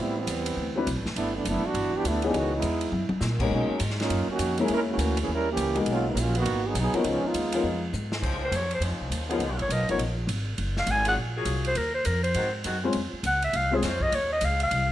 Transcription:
Already playing: upright bass A2
0.00 trombone section G3 B3 C4 E4
0.18 trombone section E3 G3 B3 C4
0.27 upright bass E2, hi-hat pedal, ride
0.46 ride
0.56 upright bass D2
0.76 upright piano F#3 C4 D4 E4 B4
0.87 upright bass B1, hi-hat pedal, ride
0.96 upright bass A1
1.06 upright bass F#1, snare
1.16 upright bass G1, trombone section A3 B3 D4 E4, ride
1.34 trombone section E3 A3 B3 D4
1.45 upright bass F#1, trombone section A3 B3 D4 E4, hi-hat pedal, ride
1.63 trombone section E3 B3 D4 F#4, muted upright bass stroke
1.74 upright bass G1, ride
1.93 trombone section E3 B3 D4 G4, muted upright bass stroke
2.04 upright bass D2, trombone section A3 B3 D4 E4, hi-hat pedal, ride
2.22 upright piano E3 B3 C#4 D#4 G#4, trombone section E3 B3 D4 G4, ride
2.33 upright bass C#2, trombone section D#3 G#3 B3 F#4, ride
2.55 trombone section G#3 B3 D#4 E4
2.62 upright bass E2, hi-hat pedal, ride
2.81 ride
2.92 upright bass F#2, high tom
3.09 muted upright bass stroke, high tom
3.21 upright bass A#2, snare, hi-hat pedal
3.40 upright piano G#3 B3 C#4 D#4 A#4, kick, crash
3.51 upright bass B2, trombone section F#3 A#3 C#4 D#4
3.70 muted upright bass stroke
3.80 upright bass G#2, hi-hat pedal, ride
3.90 snare
4.00 trombone section A#3 C#4 D#4 F4, snare, ride
4.10 upright bass F#2, ride
4.28 trombone section D#3 A#3 C#4 F#4, muted upright bass stroke
4.39 upright bass F2, hi-hat pedal, ride
4.58 trombone section F#3 C#4 D#4 G#4, upright piano G#3 A#3 C#4 E4 A#4, ride
4.68 upright bass E2, trombone section C#4 E4 A#4, ride
4.72 trombone section G#3
4.90 trombone section E3 A#3 C#4 F#4
4.98 upright bass D2, hi-hat pedal, ride
5.17 trombone section E3, ride
5.21 trombone section A#3 C#4 G#4
5.28 upright bass D#2
5.33 trombone section G3 C#4 E4 A#4
5.50 trombone section E3 A#3 C#4 G4
5.57 upright bass C#2, hi-hat pedal, ride
5.75 upright piano G#3 B3 D#4 F#4 A#4, ride
5.85 upright bass B1, ride
5.90 trombone section F#3 A#3 C#4 F4
6.08 trombone section F#3 A#3 B3 D#4
6.15 upright bass A#1, hi-hat pedal, ride
6.20 trombone section F#3 A#3 C#4 F4
6.35 trombone section D#3 A#3 B3 F#4, ride
6.44 upright bass G#1, ride
6.66 trombone section F#3 B3 D#4 G#4
6.74 upright bass B1, hi-hat pedal, ride
6.80 trombone section F#3 B3 D#4 G#4
6.93 upright piano F3 B3 C#4 D#4 A#4, trombone section A#3 F#4, muted upright bass stroke, ride
6.97 trombone section D#3 B3
7.04 upright bass C#2, trombone section F3 G#3 B3 C#4, ride
7.23 trombone section G#3 B3 D#4 F4, muted upright bass stroke
7.34 upright bass D#2, hi-hat pedal, ride
7.52 upright piano F3 B3 C#4 D#4 A#4, ride
7.63 upright bass F2
7.93 upright bass G#2, hi-hat pedal
8.12 snare
8.22 upright bass C#2, saxophone section F3 C#4 D#4 C5, kick, crash
8.44 clarinet C5
8.51 upright bass F2, hi-hat pedal, ride
8.56 clarinet C#5
8.71 clarinet C5, ride
8.80 upright bass F2, saxophone section F3 C#4 D#4 C5, ride
8.90 upright bass C#2
9.01 upright bass C2
9.10 upright bass D#2, hi-hat pedal, ride
9.29 saxophone section F3 B3 D#4 G#4, upright piano F3 B3 C#4 D#4 A#4, ride
9.39 upright bass C#2, ride
9.49 upright bass B1
9.59 upright bass G#1, clarinet C#5, ride
9.69 upright bass B1, saxophone section F3 B3 D#4 A#4, clarinet D#5, hi-hat pedal, ride
9.79 upright bass G#1
9.89 upright bass F1, upright piano F3 B3 C#4 D#4 A#4, clarinet C#5, ride
9.98 upright bass A#1, ride
10.27 upright bass G#1, hi-hat pedal, ride
10.58 upright bass F#1, ride
10.77 clarinet F5, snare
10.86 upright bass G#1, hi-hat pedal, ride
10.91 clarinet G#5
11.05 saxophone section F#3 A#3 F4 G#4, clarinet F#5, ride
11.16 upright bass A#1
11.36 saxophone section F#3 A#3 F4 G#4
11.45 upright bass C2, hi-hat pedal, ride
11.64 clarinet C5, ride
11.75 upright bass D#2, clarinet A#4, ride
11.94 clarinet C5
12.05 upright bass F2, clarinet A#4, hi-hat pedal, ride
12.23 clarinet C5, ride
12.34 upright bass G#2, saxophone section D#3 G#3 C4 F#4, ride
12.64 upright bass F#2, saxophone section D#3 G#3 C4 F#4, hi-hat pedal, ride
12.83 upright piano G#3 C4 C#4 F4 C5
12.93 upright bass F2, ride
13.13 muted upright bass stroke
13.23 upright bass C#2, clarinet F#5, hi-hat pedal, ride
13.42 clarinet E5, ride
13.53 upright bass C2, clarinet F5, ride
13.71 upright piano G#3 C4 C#4 F4 C5
13.75 clarinet G#4
13.82 upright bass F2, saxophone section C#3 G#3 C4 F4, clarinet C5, snare, hi-hat pedal, ride
14.01 clarinet D#5, kick
14.12 upright bass D#2, clarinet C#5, ride
14.33 clarinet D#5
14.41 upright bass C#2, clarinet F5, hi-hat pedal, ride
14.60 clarinet F5, ride
14.71 upright bass C2, ride

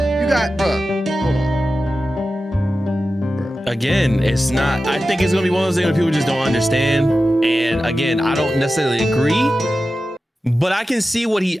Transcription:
Already playing: upright bass D2, nylon-string guitar G3, twelve-string acoustic guitar D4
0.25 nylon-string guitar G3
0.37 twelve-string acoustic guitar F4
0.59 nylon-string guitar G3, twelve-string acoustic guitar G4
0.89 nylon-string guitar G3
1.06 twelve-string acoustic guitar D#4
1.21 upright bass C2, nylon-string guitar C3
1.52 nylon-string guitar G3
1.86 nylon-string guitar C3
2.16 nylon-string guitar G3
2.52 upright bass G2, nylon-string guitar C3
2.86 nylon-string guitar G3
3.21 nylon-string guitar C3
3.57 nylon-string guitar G3
3.89 upright bass C2, nylon-string guitar C3
4.54 nylon-string guitar G3 C4 E4, twelve-string acoustic guitar G4
4.84 twelve-string acoustic guitar A4
4.92 twelve-string acoustic guitar G4
5.01 twelve-string acoustic guitar F4
5.08 twelve-string acoustic guitar G4
5.18 upright bass G2, nylon-string guitar G3, twelve-string acoustic guitar A4
5.83 nylon-string guitar G3 C4 E4
6.14 twelve-string acoustic guitar G4
6.20 twelve-string acoustic guitar F4
6.29 twelve-string acoustic guitar G4
6.45 upright bass A1, nylon-string guitar A3, twelve-string acoustic guitar E4
7.09 nylon-string guitar E4 A4 C5
7.71 upright bass E2, nylon-string guitar E3
8.35 nylon-string guitar E4 A4 C5, twelve-string acoustic guitar G4
8.99 upright bass A1, nylon-string guitar A3, twelve-string acoustic guitar A4
9.30 twelve-string acoustic guitar B4
9.60 nylon-string guitar F4 A4, twelve-string acoustic guitar C5
9.64 nylon-string guitar C5

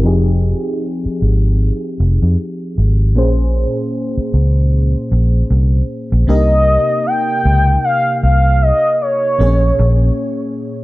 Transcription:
0.03 fingered electric bass F1, fm electric piano F3 C4 D#4 G4 G#4
1.06 muted fingered electric bass stroke
1.22 fingered electric bass G#1
2.00 fingered electric bass F1
2.22 fingered electric bass F2
2.78 fingered electric bass G#1
3.15 fingered electric bass A#1, fm electric piano A#2 A#3 C#4 G#4 C5
4.17 muted fingered electric bass stroke
4.34 fingered electric bass C#2
5.12 fingered electric bass A#1
5.51 fingered electric bass C2
6.12 fingered electric bass A#1
6.27 fingered electric bass C2, fm electric piano C3 A#3 D4 G4 A#4, soft synth lead D#5
6.35 fm electric piano D#4
7.06 soft synth lead G5
7.45 fingered electric bass C#2
7.84 soft synth lead F5
8.23 fingered electric bass C2, soft synth lead F5
8.62 soft synth lead D#5
9.01 soft synth lead C#5
9.39 fingered electric bass A#1, fm electric piano A#2 A#3 C4 G#4 C#5
9.47 fm electric piano C#4
9.79 fingered electric bass A#1

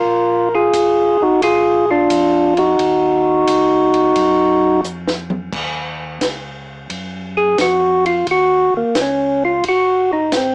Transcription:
Already playing: tonewheel organ F4 A#4
0.04 tonewheel organ A#1
0.55 tonewheel organ F4 G#4
0.73 tonewheel organ G#1, kick, hi-hat pedal, ride
1.20 tonewheel organ G#1 D#4 F#4
1.42 tonewheel organ A#1 F4 G#4, kick, ride
1.91 tonewheel organ D4 F4
2.10 tonewheel organ F2, kick, hi-hat pedal, ride
2.57 tonewheel organ D#4 F#4, ride
2.79 tonewheel organ D#2, kick, ride
3.47 tonewheel organ C#2, kick, hi-hat pedal, ride
3.94 ride
4.16 tonewheel organ F#2, kick, ride
4.84 tonewheel organ F2, hi-hat pedal
5.08 snare
5.30 mid tom
5.53 tonewheel organ D#2, kick, crash
6.21 tonewheel organ C#2, kick, snare, hi-hat pedal, ride
6.90 tonewheel organ F#2, kick, ride
7.37 tonewheel organ G#4
7.58 tonewheel organ F2 F#4, kick, snare, hi-hat pedal, ride
8.06 tonewheel organ F4, ride
8.27 tonewheel organ D#2, kick, ride
8.31 tonewheel organ F#4
8.73 tonewheel organ D#2 A#3
8.95 tonewheel organ C#2, kick, snare, hi-hat pedal, ride
9.01 tonewheel organ C#4
9.45 tonewheel organ F4
9.63 tonewheel organ F#1, kick, ride
9.68 tonewheel organ F#4
10.13 tonewheel organ D#4
10.32 tonewheel organ G#1, kick, snare, hi-hat pedal, ride
10.37 tonewheel organ C4

